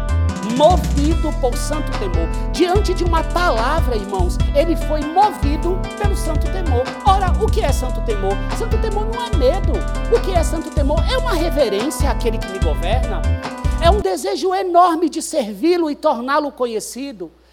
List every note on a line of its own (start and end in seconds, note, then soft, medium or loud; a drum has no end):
0.00 2.14 A3 medium
0.00 0.15 B3 medium
0.00 0.50 D4 medium
0.00 1.12 E4 medium
0.00 1.62 G4 medium
0.00 1.05 A4 medium
0.00 0.15 B4 medium
0.00 0.49 D5 medium
0.00 1.11 E5 loud
0.00 0.82 G5 medium
0.08 0.28 E2 loud
0.08 0.35 C4 medium
0.08 0.35 C5 medium
0.08 closed hi-hat medium
0.29 1.79 B3 medium
0.29 1.79 B4 medium
0.29 snare medium
0.29 closed hi-hat soft
0.36 snare medium
0.36 closed hi-hat medium
0.43 snare medium
0.43 closed hi-hat medium
0.49 1.53 D4 medium
0.49 1.52 D5 medium
0.49 snare medium
0.49 closed hi-hat medium
0.56 snare medium
0.56 closed hi-hat medium
0.63 snare medium
0.63 closed hi-hat medium
0.70 1.10 B1 loud
0.70 kick medium
0.70 snare medium
0.70 closed hi-hat medium
0.77 snare medium
0.77 closed hi-hat medium
0.84 snare medium
0.84 closed hi-hat medium
0.91 snare medium
0.91 closed hi-hat medium
0.91 open hi-hat medium
0.96 snare loud
0.96 closed hi-hat medium
0.97 closed hi-hat soft
1.01 snare medium
1.01 closed hi-hat medium
1.04 closed hi-hat soft
1.06 closed hi-hat soft
1.11 1.64 E1 loud
1.11 2.76 E4 medium
1.11 2.75 E5 loud
1.11 kick loud
1.11 closed hi-hat medium
1.11 crash loud
1.32 closed hi-hat medium
1.52 3.17 D4 medium
1.52 3.16 D5 medium
1.52 closed hi-hat medium
1.62 2.11 D1 loud
1.73 1.99 C4 medium
1.73 1.99 C5 medium
1.73 closed hi-hat medium
1.93 3.43 B3 medium
1.93 3.43 B4 loud
1.93 clap loud
1.93 closed hi-hat medium
2.14 2.53 E1 loud
2.14 5.43 A3 medium
2.14 4.33 A4 medium
2.14 kick loud
2.34 closed hi-hat medium
2.55 4.91 G4 medium
2.55 4.11 G5 medium
2.55 closed hi-hat soft
2.62 closed hi-hat medium
2.69 closed hi-hat medium
2.75 3.05 E1 loud
2.75 4.40 E4 medium
2.75 4.39 E5 loud
2.75 kick loud
2.75 closed hi-hat medium
2.96 closed hi-hat medium
3.06 3.75 E1 loud
3.06 kick medium
3.17 3.79 D4 medium
3.17 3.78 D5 medium
3.17 closed hi-hat medium
3.23 closed hi-hat medium
3.30 closed hi-hat medium
3.37 3.64 C4 medium
3.37 3.64 C5 medium
3.37 closed hi-hat medium
3.47 closed hi-hat soft
3.58 5.08 B3 medium
3.58 5.08 B4 medium
3.58 clap loud
3.58 closed hi-hat medium
3.78 3.98 E1 loud
3.78 4.81 D4 medium
3.78 4.81 D5 medium
3.78 kick loud
3.78 closed hi-hat medium
3.99 closed hi-hat soft
4.04 closed hi-hat medium
4.09 closed hi-hat medium
4.14 closed hi-hat medium
4.19 4.39 E1 loud
4.19 kick medium
4.19 open hi-hat medium
4.40 4.99 E1 loud
4.40 6.05 E4 medium
4.40 6.04 E5 loud
4.40 kick loud
4.40 closed hi-hat medium
4.61 closed hi-hat medium
4.81 6.46 D4 medium
4.81 6.45 D5 medium
4.81 closed hi-hat medium
5.02 5.28 C4 medium
5.02 5.28 C5 medium
5.02 closed hi-hat medium
5.22 6.72 B3 medium
5.22 6.72 B4 medium
5.22 clap loud
5.22 closed hi-hat medium
5.43 5.75 E1 loud
5.43 8.72 A3 medium
5.43 7.62 A4 medium
5.43 kick loud
5.63 closed hi-hat medium
5.74 5.83 D1 loud
5.84 8.19 G4 loud
5.84 7.40 G5 medium
5.84 closed hi-hat soft
5.91 closed hi-hat medium
5.97 closed hi-hat medium
6.04 6.34 E1 loud
6.04 7.69 E4 medium
6.04 7.68 E5 loud
6.04 kick loud
6.04 closed hi-hat medium
6.25 closed hi-hat medium
6.35 6.68 E1 loud
6.35 kick medium
6.45 7.07 D4 medium
6.45 7.06 D5 medium
6.45 closed hi-hat medium
6.66 6.76 E2 loud
6.66 6.92 C4 medium
6.66 6.92 C5 medium
6.66 closed hi-hat medium
6.86 8.36 B3 medium
6.86 8.36 B4 medium
6.86 clap loud
6.86 closed hi-hat soft
6.93 closed hi-hat medium
7.00 closed hi-hat medium
7.07 7.27 E1 loud
7.07 8.10 D4 medium
7.07 8.09 D5 medium
7.07 kick loud
7.07 closed hi-hat medium
7.14 closed hi-hat medium
7.21 closed hi-hat medium
7.28 7.47 B1 loud
7.28 kick loud
7.28 closed hi-hat medium
7.34 closed hi-hat medium
7.41 closed hi-hat medium
7.48 7.68 E1 loud
7.48 kick loud
7.48 closed hi-hat medium
7.48 open hi-hat medium
7.53 closed hi-hat medium
7.55 closed hi-hat medium
7.58 closed hi-hat medium
7.62 closed hi-hat soft
7.64 closed hi-hat soft
7.69 8.22 E1 loud
7.69 9.34 E4 medium
7.69 9.33 E5 loud
7.69 kick loud
7.69 closed hi-hat medium
7.89 closed hi-hat medium
8.10 9.75 D4 medium
8.10 9.74 D5 medium
8.10 closed hi-hat medium
8.20 8.69 D1 loud
8.30 8.57 C4 medium
8.30 8.57 C5 medium
8.30 closed hi-hat medium
8.51 10.01 B3 medium
8.51 10.01 B4 loud
8.51 clap loud
8.51 closed hi-hat medium
8.71 9.11 E1 loud
8.71 12.01 A3 medium
8.71 10.91 A4 medium
8.71 kick loud
8.91 closed hi-hat medium
9.13 11.48 G4 medium
9.13 10.69 G5 medium
9.13 closed hi-hat soft
9.19 closed hi-hat medium
9.26 closed hi-hat medium
9.33 9.63 E1 loud
9.33 10.98 E4 medium
9.33 10.97 E5 loud
9.33 kick loud
9.33 closed hi-hat medium
9.54 closed hi-hat medium
9.64 10.33 E1 loud
9.64 kick medium
9.74 10.36 D4 medium
9.74 10.36 D5 medium
9.74 closed hi-hat medium
9.81 closed hi-hat medium
9.88 closed hi-hat medium
9.95 10.21 C4 medium
9.95 10.21 C5 medium
9.95 closed hi-hat medium
10.05 closed hi-hat soft
10.15 11.65 B3 medium
10.15 11.65 B4 loud
10.15 clap loud
10.15 closed hi-hat medium
10.35 10.56 E1 loud
10.35 11.39 D4 medium
10.35 11.38 D5 medium
10.35 kick loud
10.35 closed hi-hat medium
10.56 closed hi-hat soft
10.61 closed hi-hat medium
10.67 closed hi-hat medium
10.72 closed hi-hat medium
10.77 10.97 E1 loud
10.77 kick loud
10.77 open hi-hat medium
10.97 11.57 E1 loud
10.97 12.62 E4 medium
10.97 12.62 E5 loud
10.97 kick loud
10.97 closed hi-hat medium
11.18 closed hi-hat medium
11.39 13.03 D4 medium
11.39 13.02 D5 medium
11.39 closed hi-hat medium
11.59 11.86 C4 medium
11.59 11.86 C5 medium
11.59 closed hi-hat medium
11.80 13.30 B3 medium
11.80 13.30 B4 medium
11.80 clap loud
11.80 closed hi-hat medium
12.00 12.32 E1 loud
12.00 14.02 A3 medium
12.00 14.02 A4 medium
12.00 kick loud
12.20 closed hi-hat medium
12.31 12.41 D1 loud
12.41 14.02 G4 loud
12.41 13.98 G5 medium
12.41 closed hi-hat soft
12.48 closed hi-hat medium
12.55 closed hi-hat medium
12.62 12.91 E1 loud
12.62 14.02 E4 medium
12.62 14.02 E5 loud
12.62 kick loud
12.62 closed hi-hat medium
12.83 closed hi-hat medium
12.93 13.25 E1 loud
12.93 kick medium
13.03 13.65 D4 medium
13.03 13.64 D5 medium
13.03 closed hi-hat medium
13.23 13.33 E2 loud
13.23 13.50 C4 medium
13.23 13.50 C5 medium
13.23 closed hi-hat medium
13.44 14.02 B3 medium
13.44 14.02 B4 medium
13.44 clap loud
13.44 closed hi-hat soft
13.51 closed hi-hat medium
13.58 closed hi-hat medium
13.64 13.84 E1 loud
13.64 14.02 D4 medium
13.64 14.02 D5 medium
13.64 kick loud
13.64 closed hi-hat medium
13.71 closed hi-hat medium
13.78 closed hi-hat medium
13.85 14.02 B1 loud
13.85 kick loud
13.85 closed hi-hat medium
13.92 closed hi-hat medium
13.99 closed hi-hat medium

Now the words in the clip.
movido por santo temor. Diante de uma palavra, irmãos, ele foi movido pelo santo temor. Ora, o que é santo temor? Santo temor não é medo. O que é santo temor? É uma reverência àquele que me governa. É um desejo enorme de servi-lo e torná-lo conhecido.